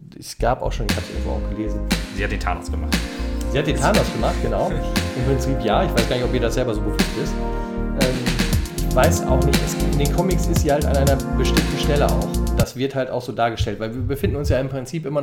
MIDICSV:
0, 0, Header, 1, 4, 480
1, 0, Start_track
1, 0, Tempo, 508475
1, 371, Time_signature, 4, 2, 24, 8
1, 11927, End_track
2, 0, Start_track
2, 0, Title_t, "Analog synth pad"
2, 0, Program_c, 0, 89
2, 371, Note_on_c, 0, 63, 71
2, 371, Note_on_c, 0, 65, 72
2, 371, Note_on_c, 0, 72, 86
2, 372, Note_on_c, 0, 56, 77
2, 372, Note_on_c, 0, 60, 72
2, 2271, Note_off_c, 0, 72, 0
2, 2272, Note_off_c, 0, 56, 0
2, 2272, Note_off_c, 0, 63, 0
2, 2290, Note_on_c, 0, 58, 81
2, 2290, Note_on_c, 0, 62, 76
2, 2290, Note_on_c, 0, 72, 91
2, 4174, Note_off_c, 0, 60, 0
2, 4191, Note_off_c, 0, 58, 0
2, 4191, Note_off_c, 0, 62, 0
2, 4211, Note_on_c, 0, 60, 75
2, 4212, Note_on_c, 0, 56, 83
2, 4212, Note_on_c, 0, 63, 74
2, 6092, Note_off_c, 0, 72, 0
2, 6112, Note_off_c, 0, 56, 0
2, 6112, Note_off_c, 0, 60, 0
2, 6132, Note_on_c, 0, 55, 81
2, 6132, Note_on_c, 0, 70, 91
2, 6133, Note_on_c, 0, 58, 73
2, 8013, Note_off_c, 0, 65, 0
2, 8014, Note_off_c, 0, 63, 0
2, 8032, Note_off_c, 0, 55, 0
2, 8032, Note_off_c, 0, 70, 0
2, 8033, Note_off_c, 0, 58, 0
2, 8048, Note_on_c, 0, 56, 76
2, 8049, Note_on_c, 0, 51, 83
2, 8049, Note_on_c, 0, 53, 74
2, 8049, Note_on_c, 0, 65, 93
2, 8050, Note_on_c, 0, 60, 75
2, 9950, Note_off_c, 0, 56, 0
2, 9951, Note_off_c, 0, 51, 0
2, 9951, Note_off_c, 0, 60, 0
2, 9951, Note_off_c, 0, 65, 0
2, 9970, Note_on_c, 0, 58, 78
2, 9970, Note_on_c, 0, 65, 91
2, 9971, Note_on_c, 0, 50, 82
2, 9971, Note_on_c, 0, 60, 75
2, 11871, Note_off_c, 0, 58, 0
2, 11871, Note_off_c, 0, 65, 0
2, 11872, Note_off_c, 0, 50, 0
2, 11872, Note_off_c, 0, 60, 0
2, 11891, Note_on_c, 0, 51, 81
2, 11892, Note_on_c, 0, 56, 77
2, 11892, Note_on_c, 0, 60, 77
2, 11892, Note_on_c, 0, 65, 89
2, 11927, Note_off_c, 0, 51, 0
2, 11927, Note_off_c, 0, 53, 0
2, 11927, Note_off_c, 0, 56, 0
2, 11927, Note_off_c, 0, 60, 0
2, 11927, Note_off_c, 0, 65, 0
2, 11927, End_track
3, 0, Start_track
3, 0, Title_t, "Analog synth bass"
3, 0, Program_c, 1, 38
3, 370, Note_on_c, 1, 29, 93
3, 480, Note_off_c, 1, 29, 0
3, 610, Note_on_c, 1, 29, 90
3, 720, Note_off_c, 1, 29, 0
3, 729, Note_on_c, 1, 29, 78
3, 840, Note_off_c, 1, 29, 0
3, 849, Note_on_c, 1, 41, 103
3, 960, Note_off_c, 1, 41, 0
3, 1089, Note_on_c, 1, 36, 91
3, 1200, Note_off_c, 1, 36, 0
3, 1210, Note_on_c, 1, 36, 77
3, 1320, Note_off_c, 1, 36, 0
3, 1329, Note_on_c, 1, 32, 94
3, 1440, Note_off_c, 1, 32, 0
3, 1568, Note_on_c, 1, 32, 89
3, 1679, Note_off_c, 1, 32, 0
3, 1689, Note_on_c, 1, 32, 76
3, 1800, Note_off_c, 1, 32, 0
3, 1809, Note_on_c, 1, 32, 98
3, 1920, Note_off_c, 1, 32, 0
3, 2048, Note_on_c, 1, 32, 91
3, 2159, Note_off_c, 1, 32, 0
3, 2169, Note_on_c, 1, 32, 78
3, 2280, Note_off_c, 1, 32, 0
3, 2289, Note_on_c, 1, 34, 96
3, 2399, Note_off_c, 1, 34, 0
3, 2530, Note_on_c, 1, 38, 91
3, 2640, Note_off_c, 1, 38, 0
3, 2649, Note_on_c, 1, 38, 77
3, 2759, Note_off_c, 1, 38, 0
3, 2768, Note_on_c, 1, 34, 98
3, 2879, Note_off_c, 1, 34, 0
3, 3009, Note_on_c, 1, 34, 91
3, 3119, Note_off_c, 1, 34, 0
3, 3129, Note_on_c, 1, 34, 78
3, 3239, Note_off_c, 1, 34, 0
3, 3248, Note_on_c, 1, 34, 94
3, 3359, Note_off_c, 1, 34, 0
3, 3488, Note_on_c, 1, 34, 92
3, 3599, Note_off_c, 1, 34, 0
3, 3607, Note_on_c, 1, 34, 79
3, 3719, Note_off_c, 1, 34, 0
3, 3728, Note_on_c, 1, 34, 97
3, 3839, Note_off_c, 1, 34, 0
3, 3969, Note_on_c, 1, 34, 92
3, 4079, Note_off_c, 1, 34, 0
3, 4088, Note_on_c, 1, 34, 77
3, 4199, Note_off_c, 1, 34, 0
3, 4207, Note_on_c, 1, 29, 95
3, 4319, Note_off_c, 1, 29, 0
3, 4448, Note_on_c, 1, 29, 91
3, 4559, Note_off_c, 1, 29, 0
3, 4568, Note_on_c, 1, 29, 82
3, 4679, Note_off_c, 1, 29, 0
3, 4689, Note_on_c, 1, 41, 101
3, 4800, Note_off_c, 1, 41, 0
3, 4930, Note_on_c, 1, 36, 90
3, 5040, Note_off_c, 1, 36, 0
3, 5049, Note_on_c, 1, 36, 77
3, 5160, Note_off_c, 1, 36, 0
3, 5169, Note_on_c, 1, 32, 94
3, 5280, Note_off_c, 1, 32, 0
3, 5408, Note_on_c, 1, 32, 94
3, 5519, Note_off_c, 1, 32, 0
3, 5529, Note_on_c, 1, 32, 75
3, 5640, Note_off_c, 1, 32, 0
3, 5650, Note_on_c, 1, 32, 95
3, 5760, Note_off_c, 1, 32, 0
3, 5889, Note_on_c, 1, 32, 92
3, 5999, Note_off_c, 1, 32, 0
3, 6010, Note_on_c, 1, 32, 77
3, 6120, Note_off_c, 1, 32, 0
3, 6130, Note_on_c, 1, 27, 98
3, 6240, Note_off_c, 1, 27, 0
3, 6370, Note_on_c, 1, 31, 94
3, 6480, Note_off_c, 1, 31, 0
3, 6490, Note_on_c, 1, 31, 81
3, 6600, Note_off_c, 1, 31, 0
3, 6610, Note_on_c, 1, 27, 103
3, 6720, Note_off_c, 1, 27, 0
3, 6849, Note_on_c, 1, 27, 91
3, 6960, Note_off_c, 1, 27, 0
3, 6968, Note_on_c, 1, 27, 80
3, 7079, Note_off_c, 1, 27, 0
3, 7089, Note_on_c, 1, 27, 100
3, 7200, Note_off_c, 1, 27, 0
3, 7329, Note_on_c, 1, 27, 94
3, 7440, Note_off_c, 1, 27, 0
3, 7449, Note_on_c, 1, 27, 76
3, 7560, Note_off_c, 1, 27, 0
3, 7569, Note_on_c, 1, 27, 97
3, 7680, Note_off_c, 1, 27, 0
3, 7809, Note_on_c, 1, 27, 91
3, 7919, Note_off_c, 1, 27, 0
3, 7928, Note_on_c, 1, 27, 79
3, 8039, Note_off_c, 1, 27, 0
3, 8050, Note_on_c, 1, 29, 98
3, 8160, Note_off_c, 1, 29, 0
3, 8288, Note_on_c, 1, 29, 92
3, 8399, Note_off_c, 1, 29, 0
3, 8408, Note_on_c, 1, 29, 82
3, 8519, Note_off_c, 1, 29, 0
3, 8529, Note_on_c, 1, 41, 101
3, 8639, Note_off_c, 1, 41, 0
3, 8769, Note_on_c, 1, 36, 93
3, 8880, Note_off_c, 1, 36, 0
3, 8888, Note_on_c, 1, 36, 81
3, 8999, Note_off_c, 1, 36, 0
3, 9009, Note_on_c, 1, 32, 97
3, 9120, Note_off_c, 1, 32, 0
3, 9248, Note_on_c, 1, 32, 92
3, 9359, Note_off_c, 1, 32, 0
3, 9369, Note_on_c, 1, 32, 76
3, 9480, Note_off_c, 1, 32, 0
3, 9488, Note_on_c, 1, 32, 97
3, 9599, Note_off_c, 1, 32, 0
3, 9729, Note_on_c, 1, 32, 94
3, 9839, Note_off_c, 1, 32, 0
3, 9849, Note_on_c, 1, 32, 79
3, 9960, Note_off_c, 1, 32, 0
3, 9970, Note_on_c, 1, 34, 99
3, 10080, Note_off_c, 1, 34, 0
3, 10209, Note_on_c, 1, 38, 96
3, 10320, Note_off_c, 1, 38, 0
3, 10329, Note_on_c, 1, 38, 83
3, 10440, Note_off_c, 1, 38, 0
3, 10450, Note_on_c, 1, 34, 104
3, 10560, Note_off_c, 1, 34, 0
3, 10689, Note_on_c, 1, 34, 96
3, 10800, Note_off_c, 1, 34, 0
3, 10809, Note_on_c, 1, 34, 84
3, 10920, Note_off_c, 1, 34, 0
3, 10930, Note_on_c, 1, 34, 102
3, 11040, Note_off_c, 1, 34, 0
3, 11170, Note_on_c, 1, 34, 92
3, 11280, Note_off_c, 1, 34, 0
3, 11289, Note_on_c, 1, 34, 80
3, 11400, Note_off_c, 1, 34, 0
3, 11409, Note_on_c, 1, 34, 102
3, 11520, Note_off_c, 1, 34, 0
3, 11649, Note_on_c, 1, 34, 94
3, 11760, Note_off_c, 1, 34, 0
3, 11770, Note_on_c, 1, 34, 81
3, 11880, Note_off_c, 1, 34, 0
3, 11891, Note_on_c, 1, 29, 101
3, 11927, Note_off_c, 1, 29, 0
3, 11927, End_track
4, 0, Start_track
4, 0, Title_t, "Drums"
4, 850, Note_on_c, 9, 38, 109
4, 945, Note_off_c, 9, 38, 0
4, 1810, Note_on_c, 9, 38, 108
4, 1904, Note_off_c, 9, 38, 0
4, 2770, Note_on_c, 9, 38, 109
4, 2865, Note_off_c, 9, 38, 0
4, 3730, Note_on_c, 9, 38, 112
4, 3825, Note_off_c, 9, 38, 0
4, 3850, Note_on_c, 9, 38, 36
4, 3944, Note_off_c, 9, 38, 0
4, 4691, Note_on_c, 9, 38, 116
4, 4785, Note_off_c, 9, 38, 0
4, 5650, Note_on_c, 9, 38, 113
4, 5744, Note_off_c, 9, 38, 0
4, 6609, Note_on_c, 9, 38, 114
4, 6704, Note_off_c, 9, 38, 0
4, 7570, Note_on_c, 9, 38, 112
4, 7664, Note_off_c, 9, 38, 0
4, 7690, Note_on_c, 9, 38, 36
4, 7784, Note_off_c, 9, 38, 0
4, 7810, Note_on_c, 9, 38, 81
4, 7904, Note_off_c, 9, 38, 0
4, 7930, Note_on_c, 9, 38, 92
4, 8024, Note_off_c, 9, 38, 0
4, 8050, Note_on_c, 9, 36, 116
4, 8050, Note_on_c, 9, 42, 95
4, 8145, Note_off_c, 9, 36, 0
4, 8145, Note_off_c, 9, 42, 0
4, 8170, Note_on_c, 9, 42, 40
4, 8265, Note_off_c, 9, 42, 0
4, 8290, Note_on_c, 9, 42, 64
4, 8384, Note_off_c, 9, 42, 0
4, 8410, Note_on_c, 9, 42, 40
4, 8504, Note_off_c, 9, 42, 0
4, 8530, Note_on_c, 9, 42, 92
4, 8624, Note_off_c, 9, 42, 0
4, 8651, Note_on_c, 9, 42, 38
4, 8745, Note_off_c, 9, 42, 0
4, 8890, Note_on_c, 9, 42, 38
4, 8984, Note_off_c, 9, 42, 0
4, 9010, Note_on_c, 9, 38, 117
4, 9010, Note_on_c, 9, 42, 96
4, 9104, Note_off_c, 9, 38, 0
4, 9104, Note_off_c, 9, 42, 0
4, 9130, Note_on_c, 9, 42, 38
4, 9225, Note_off_c, 9, 42, 0
4, 9251, Note_on_c, 9, 42, 67
4, 9345, Note_off_c, 9, 42, 0
4, 9371, Note_on_c, 9, 42, 38
4, 9465, Note_off_c, 9, 42, 0
4, 9491, Note_on_c, 9, 42, 91
4, 9585, Note_off_c, 9, 42, 0
4, 9611, Note_on_c, 9, 42, 39
4, 9705, Note_off_c, 9, 42, 0
4, 9731, Note_on_c, 9, 42, 67
4, 9826, Note_off_c, 9, 42, 0
4, 9850, Note_on_c, 9, 42, 39
4, 9944, Note_off_c, 9, 42, 0
4, 9970, Note_on_c, 9, 36, 121
4, 9971, Note_on_c, 9, 42, 96
4, 10065, Note_off_c, 9, 36, 0
4, 10065, Note_off_c, 9, 42, 0
4, 10090, Note_on_c, 9, 42, 39
4, 10184, Note_off_c, 9, 42, 0
4, 10210, Note_on_c, 9, 42, 65
4, 10304, Note_off_c, 9, 42, 0
4, 10331, Note_on_c, 9, 42, 39
4, 10425, Note_off_c, 9, 42, 0
4, 10450, Note_on_c, 9, 36, 104
4, 10450, Note_on_c, 9, 42, 92
4, 10544, Note_off_c, 9, 36, 0
4, 10545, Note_off_c, 9, 42, 0
4, 10570, Note_on_c, 9, 42, 40
4, 10665, Note_off_c, 9, 42, 0
4, 10811, Note_on_c, 9, 42, 38
4, 10905, Note_off_c, 9, 42, 0
4, 10929, Note_on_c, 9, 38, 123
4, 10929, Note_on_c, 9, 42, 94
4, 11024, Note_off_c, 9, 38, 0
4, 11024, Note_off_c, 9, 42, 0
4, 11050, Note_on_c, 9, 42, 37
4, 11145, Note_off_c, 9, 42, 0
4, 11170, Note_on_c, 9, 42, 66
4, 11265, Note_off_c, 9, 42, 0
4, 11291, Note_on_c, 9, 42, 39
4, 11385, Note_off_c, 9, 42, 0
4, 11410, Note_on_c, 9, 42, 90
4, 11504, Note_off_c, 9, 42, 0
4, 11532, Note_on_c, 9, 42, 41
4, 11626, Note_off_c, 9, 42, 0
4, 11651, Note_on_c, 9, 42, 67
4, 11746, Note_off_c, 9, 42, 0
4, 11771, Note_on_c, 9, 42, 38
4, 11865, Note_off_c, 9, 42, 0
4, 11890, Note_on_c, 9, 36, 123
4, 11891, Note_on_c, 9, 42, 89
4, 11927, Note_off_c, 9, 36, 0
4, 11927, Note_off_c, 9, 42, 0
4, 11927, End_track
0, 0, End_of_file